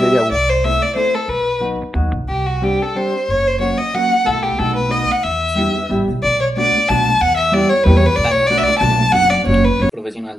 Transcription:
Already playing: G3
0.00 C4 E4 G4 E5
0.31 C2 D5
0.49 C5
0.64 A3 C4 E4 A4 E5
0.82 D5
0.95 A3 C4 E4 A4 C5
1.15 A4
1.28 B1 B4
1.60 F#3 B3 D#4 F#4
1.94 D#2 F#3 B3 D#4 F#4
2.13 B1
2.29 C2 G4
2.46 F#4
2.62 G3 C4 D4 G4
2.82 A4
2.95 G3 C4 D4 G4 C5
3.28 F#1 C#5
3.47 C5
3.59 F#3 A#3 C#4 F#4 C#5
3.78 D#5
3.94 F#3 A#3 C#4 F#4 F#5
4.24 B1 A3 B3 E4 F#4 A4
4.43 G4
4.59 B1 A3 B3 D#4 F#4 A4
4.76 B4
4.88 A3 B3 D#4 F#4 D#5
5.12 F#5
5.23 E2 E5
5.55 G3 B3 E4 G4
5.89 A1 G3 B3 E4 G4
6.08 B1
6.23 B1 D5
6.41 C#5
6.57 A3 B3 D4 F#4 D5
6.89 B1 A3 B3 D4 F#4 A5
7.21 E2 F#5
7.37 E5
7.52 G3 B3 E4 G4 D5
7.69 C#5
7.83 E2 G3 B3 E4 G4 B4
7.97 C#5
8.06 B4
8.16 B1 D5
8.31 C#5
8.47 A3 B3 D4 F#4 D5
8.58 E5
8.63 D5
8.79 B1 A3 B3 D4 F#4 A5
9.12 F#1 F#3 B3 D4 F#4 F#5
9.30 D5
9.46 F#1 F#3 A#3 C#4 F#4 C#5
9.64 B4
9.80 F#1 F#3 A#3 C#4 F#4 C#5

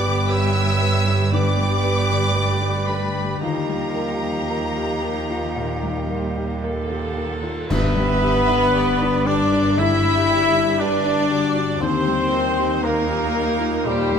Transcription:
Already playing: G1 G2 G3 B3 G4 B4 D5 G5 D6
0.05 D3 G4
0.30 B4 C#5 E5 E6
0.56 G4
0.81 D3 B4
1.07 G4 B4
1.31 D3 B3 G4 B4 D5 G5 D6
1.57 G3 B4
1.83 G4 B4
2.09 D3 G4
2.35 A3 B4 D5
2.61 G4
2.87 D3 B4 B5
3.14 G4 B4
3.41 D#2 D#3 F3 G3 F4 G4 A#4 D#5 F5 A#5
3.68 G3 A#4
3.95 F4 A#4
4.22 D#4 G4
4.49 D#3 A#4
4.76 F4 G4
5.03 D#4 A#4
5.30 F4 A#4
5.56 A#2 D#4
5.83 G3 A#4
6.09 G3 F4 A#4
6.36 D#4 G4
6.63 A4 A#4
6.90 F4 G4
7.17 D#4 A#4
7.43 F4 A#4
7.69 G1 G2 B3 B4 E5 B5, concert bass drum, crash
7.96 G3 G4
8.22 D4 G4
8.48 D3 D4
8.74 G4 D5
9.01 D4
9.26 D3 D4 G4 B4 D5 D6
9.51 D4 G4
9.77 D3 E4 G4 E5 E6
10.03 G3 G4
10.29 D4 G4
10.54 D3 D4
10.78 D4 G4 B4 D5 D6
11.03 D4
11.29 D3 F#4 G4
11.55 D4 G4
11.80 D#2 D#3 C4 G4 C5 C6
12.07 G3 A#4
12.32 D#4 F4 A#4
12.58 D#4 G4
12.83 A#3 A#4 A#5
13.09 F4 G4
13.35 D#4 A#4
13.59 F4
13.85 A#2 G3 G4 C5 G5
14.11 G3 A#4

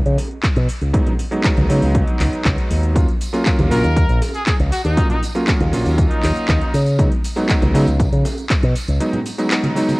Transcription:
0.06 C#3, closed hi-hat, shaker
0.18 open hi-hat, high bongo, shaker
0.32 shaker
0.43 kick, clap, closed hi-hat, shaker
0.56 B2, closed hi-hat, shaker
0.69 open hi-hat, shaker
0.81 C#2, closed hi-hat, shaker
0.93 F#3 G#3 B3 D#4, kick, closed hi-hat, shaker
1.07 closed hi-hat, low conga, shaker
1.19 open hi-hat, shaker
1.31 F#3 G#3 B3 D#4, closed hi-hat, high bongo, shaker
1.44 F#3 G#3 B3 D#4, kick, clap, closed hi-hat, shaker
1.57 C#2, closed hi-hat, high bongo, high conga, shaker
1.69 C#3 F#3 G#3 B3 D#4, open hi-hat, high bongo, shaker
1.82 C#2, open hi-hat, shaker
1.95 kick, closed hi-hat, shaker
2.07 closed hi-hat, shaker
2.20 C#2, clap, open hi-hat, shaker
2.33 muted fingered electric bass stroke, closed hi-hat, shaker
2.45 C#2, kick, clap, closed hi-hat, shaker
2.58 closed hi-hat, shaker
2.71 D#2, open hi-hat, shaker
2.83 closed hi-hat, shaker
2.95 F#3 A#3 C#4 F4, kick, closed hi-hat, tambourine, shaker
3.08 closed hi-hat, shaker
3.21 open hi-hat, tambourine, shaker
3.33 F#3 A#3 C#4 F4, closed hi-hat, tambourine, high bongo, shaker
3.46 F#3 A#3 C#4 F4, kick, clap, closed hi-hat, tambourine, shaker
3.59 D#2, closed hi-hat, high bongo, high conga, shaker
3.71 A#1 F#3 A#3 C#4 F4 A#4, open hi-hat, tambourine, high bongo, shaker
3.83 D#2, closed hi-hat, tambourine, shaker
3.96 kick, closed hi-hat, tambourine, shaker
4.09 A#1, closed hi-hat, shaker
4.22 open hi-hat, tambourine, high bongo, shaker
4.34 G#4, closed hi-hat, tambourine, shaker
4.46 G#4, kick, clap, closed hi-hat, tambourine, shaker
4.59 C#2, closed hi-hat, shaker
4.72 F#4, open hi-hat, tambourine, shaker
4.85 D#2 D#4, closed hi-hat, tambourine, shaker
4.97 F#3 A#3 C#4 F4, kick, closed hi-hat, tambourine, shaker
5.10 D#4, closed hi-hat, low conga, shaker
5.23 open hi-hat, tambourine, shaker
5.35 F#3 A#3 C#4 F4, closed hi-hat, tambourine, high bongo, shaker
5.47 F#3 A#3 C#4 F4, kick, clap, closed hi-hat, tambourine, shaker
5.60 D#2, closed hi-hat, high bongo, high conga, shaker
5.72 A#1 F#3 A#3 C#4 F4, open hi-hat, tambourine, high bongo, shaker
5.85 D#2, open hi-hat, tambourine, shaker
5.98 kick, closed hi-hat, tambourine, shaker
6.11 D#4, closed hi-hat, shaker
6.23 D#2, clap, open hi-hat, tambourine, shaker
6.36 closed hi-hat, tambourine, shaker
6.48 D#2, kick, clap, closed hi-hat, tambourine, shaker
6.61 closed hi-hat, shaker
6.74 C#3, open hi-hat, tambourine, shaker
6.86 closed hi-hat, tambourine, shaker
6.98 F#3 G#3 B3 D#4, kick, closed hi-hat, tambourine, shaker
7.12 closed hi-hat, shaker
7.24 open hi-hat, tambourine, shaker
7.36 F#3 G#3 B3 D#4, closed hi-hat, tambourine, high bongo, shaker
7.49 F#3 G#3 B3 D#4, kick, clap, closed hi-hat, tambourine, shaker
7.62 C#2, closed hi-hat, high bongo, high conga, shaker
7.74 C#3 F#3 G#3 B3 D#4, open hi-hat, tambourine, high bongo, shaker
7.86 C#2, closed hi-hat, tambourine, shaker
8.00 kick, closed hi-hat, tambourine, shaker
8.13 C#3, closed hi-hat, shaker
8.25 open hi-hat, tambourine, high bongo, shaker
8.38 closed hi-hat, tambourine, shaker
8.50 kick, clap, closed hi-hat, tambourine, shaker
8.63 B2, closed hi-hat, shaker
8.76 open hi-hat, tambourine, shaker
8.88 C#2, closed hi-hat, tambourine, shaker
9.00 F#3 G#3 B3 D#4, closed hi-hat, tambourine, shaker
9.13 closed hi-hat, low conga, shaker
9.26 open hi-hat, tambourine, shaker
9.38 F#3 G#3 B3 D#4, closed hi-hat, tambourine, high bongo, shaker
9.51 F#3 G#3 B3 D#4, clap, closed hi-hat, tambourine, shaker
9.64 closed hi-hat, high bongo, high conga, shaker
9.75 F#3 G#3 B3 D#4, open hi-hat, tambourine, high bongo, shaker
9.89 open hi-hat, tambourine, high conga, shaker

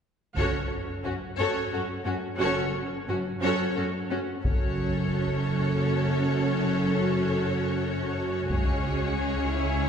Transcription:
0.36 F#1 F#2 C#4 F#4 A4 C#5, taiko
1.04 F#2 C#4 F#4
1.38 F#2 C#4 F#4 A4 C#5
1.72 F#2 C#4 F#4 A4
2.05 F#2 C#4 F#4
2.39 F#1 F#2 C#4 F#4 A4 C#5
3.08 F#2 C#4 F#4
3.42 F#2 C#4 F#4 A4 C#5
3.76 F#2 C#4 F#4 A4
4.10 F#2 C#4 F#4
4.44 F#1 F#2 C#4 F#4 A4 C#5, taiko
8.51 C#2 C#4 G#4 C#5, taiko
9.53 E4

